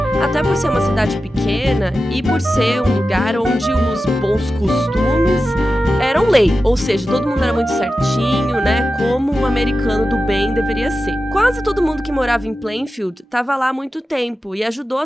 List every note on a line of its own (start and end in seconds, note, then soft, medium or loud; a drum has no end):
0.00 0.11 A1 medium
0.05 0.33 C5 loud
0.12 0.42 A#1 medium
0.12 0.33 D3 medium
0.12 0.33 F3 medium
0.12 0.33 A#3 medium
0.12 0.34 D4 medium
0.12 0.34 G4 medium
0.34 0.61 A#4 medium
0.42 0.73 F1 medium
0.42 0.55 D3 medium
0.42 0.55 F3 medium
0.42 0.55 A#3 medium
0.42 0.55 D4 medium
0.42 0.55 G4 loud
0.64 0.91 D5 medium
0.73 1.03 G1 medium
0.73 0.94 D3 medium
0.73 0.94 F3 medium
0.73 0.94 A#3 medium
0.73 0.94 D4 medium
0.73 0.94 G4 medium
1.04 1.34 A1 medium
1.04 1.15 D3 medium
1.04 1.16 F3 medium
1.04 1.16 A#3 medium
1.04 1.16 D4 medium
1.04 1.16 G4 medium
1.34 1.64 A#1 medium
1.34 1.55 D3 medium
1.34 1.55 F3 medium
1.34 1.55 A#3 medium
1.34 1.55 D4 medium
1.34 1.55 G4 medium
1.64 1.93 C2 medium
1.64 1.76 D3 medium
1.64 1.76 F3 medium
1.64 1.76 A#3 medium
1.64 1.77 D4 medium
1.64 1.77 G4 medium
1.94 2.23 D2 medium
1.94 2.14 D3 medium
1.94 2.14 A3 medium
1.94 2.15 C4 medium
1.94 2.15 F#4 medium
1.94 2.15 A4 medium
2.24 2.53 F#2 medium
2.24 2.36 D3 medium
2.24 2.36 A3 medium
2.24 2.36 C4 medium
2.24 2.36 F#4 medium
2.24 2.36 A4 medium
2.29 2.36 F#5 loud
2.45 2.76 D#5 loud
2.54 2.84 A2 medium
2.54 2.75 D3 medium
2.54 2.75 A3 medium
2.54 2.75 C4 medium
2.54 2.75 F#4 medium
2.54 2.75 A4 medium
2.74 2.89 D5 medium
2.84 3.13 G2 medium
2.84 2.96 D3 medium
2.84 2.96 A3 medium
2.84 2.96 C4 medium
2.84 2.97 F#4 medium
2.84 2.97 A4 medium
2.84 3.17 C5 medium
3.14 3.43 F#2 medium
3.14 3.35 D3 medium
3.14 3.36 A3 medium
3.14 3.36 C4 medium
3.14 3.36 F#4 medium
3.14 3.36 A4 medium
3.44 3.73 D2 medium
3.44 3.56 D3 medium
3.44 3.56 A3 medium
3.44 3.57 C4 medium
3.44 3.57 F#4 medium
3.44 3.57 A4 medium
3.44 3.53 F#5 medium
3.63 3.97 D#5 loud
3.74 3.91 D#2 medium
3.74 3.95 D3 medium
3.74 3.96 A3 medium
3.74 3.95 C4 medium
3.74 3.96 F#4 medium
3.74 3.96 A4 medium
3.95 4.10 D5 medium
4.04 4.34 C2 medium
4.04 4.17 D3 medium
4.04 4.17 A3 medium
4.04 4.17 C4 medium
4.04 4.17 F#4 medium
4.04 4.18 A4 medium
4.09 4.37 C5 medium
4.35 4.64 D2 medium
4.35 4.55 D3 medium
4.35 4.56 A3 medium
4.35 4.56 C4 medium
4.35 4.56 F#4 medium
4.35 4.56 A4 medium
4.64 4.94 A#1 medium
4.64 4.77 D3 medium
4.64 4.77 A3 medium
4.64 4.78 C4 medium
4.64 4.77 F#4 medium
4.64 4.78 A4 medium
4.69 4.84 D5 loud
4.88 5.47 C5 loud
4.95 5.25 A1 medium
4.95 5.15 D3 medium
4.95 5.16 A3 medium
4.95 5.16 C4 medium
4.95 5.16 F#4 medium
4.95 5.16 A4 medium
5.25 5.54 F#1 medium
5.25 5.37 D3 medium
5.25 5.37 A3 medium
5.25 5.37 C4 medium
5.25 5.38 F#4 medium
5.25 5.38 A4 medium
5.46 6.48 A#4 medium
5.55 5.84 G1 medium
5.55 5.76 D3 medium
5.55 5.76 F3 medium
5.55 5.76 A#3 medium
5.55 5.76 D4 medium
5.55 5.76 G4 medium
5.85 6.02 C2 medium
5.85 5.96 D3 medium
5.85 5.97 F3 medium
5.85 5.97 A#3 medium
5.85 5.97 D4 medium
5.85 5.97 G4 loud
6.03 muted upright bass stroke soft
6.15 6.45 A#1 medium
6.15 6.36 D3 medium
6.15 6.36 F3 medium
6.15 6.36 A#3 medium
6.15 6.37 D4 medium
6.15 6.37 G4 medium
6.46 6.75 G1 medium
6.46 6.58 D3 medium
6.46 6.58 F3 medium
6.46 6.58 A#3 medium
6.46 6.58 D4 medium
6.46 6.58 G4 loud
6.76 7.24 A1 medium
6.76 6.97 D#3 medium
6.76 6.97 G3 medium
6.76 6.97 C4 medium
6.80 6.97 G4 medium
6.80 6.97 A4 medium
7.07 7.18 D#3 medium
7.07 7.18 G3 medium
7.07 7.18 C4 medium
7.07 7.18 G4 medium
7.07 7.18 A4 medium
7.07 7.24 D5 medium
7.26 7.41 C5 medium
7.36 7.86 D#2 medium
7.36 7.57 D#3 medium
7.36 7.57 A#3 medium
7.36 7.57 C#4 medium
7.36 7.57 G4 medium
7.36 7.58 A#4 medium
7.36 7.58 C#5 medium
7.56 7.90 F5 medium
7.69 7.79 D#3 medium
7.69 7.79 A#3 medium
7.69 7.79 C#4 medium
7.69 7.80 G4 medium
7.69 7.80 A#4 medium
7.89 8.19 D#5 medium
7.98 8.50 C2 medium
7.98 8.20 C3 medium
7.98 8.20 G3 medium
7.98 8.20 A#3 medium
7.98 8.20 D#4 medium
7.98 8.21 G4 medium
8.21 8.50 D5 medium
8.32 8.43 C3 medium
8.32 8.43 G3 medium
8.32 8.43 A#3 medium
8.32 8.44 D#4 medium
8.32 8.44 G4 medium
8.54 9.16 G5 loud
8.63 9.18 D2 medium
8.63 8.86 D3 medium
8.63 8.86 G3 medium
8.63 8.86 C4 medium
8.63 8.87 D4 medium
8.63 8.87 G4 medium
8.98 9.10 D3 medium
8.98 9.10 G3 medium
8.98 9.11 C4 medium
8.98 9.11 D4 medium
8.98 9.11 G4 medium
9.32 12.42 G1 medium
9.32 12.83 G2 medium
9.32 12.84 D3 medium
9.32 12.85 F3 medium
9.32 12.86 A#3 medium
9.32 12.44 G5 medium
9.36 12.86 D4 medium
9.36 12.87 G4 medium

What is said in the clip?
até por ser uma cidade pequena e por ser um lugar onde os bons costumes eram lei, ou seja, todo mundo era muito certinho, né? Como um americano do bem deveria ser. Quase todo mundo que morava em Plainfield estava lá há muito tempo e ajudou a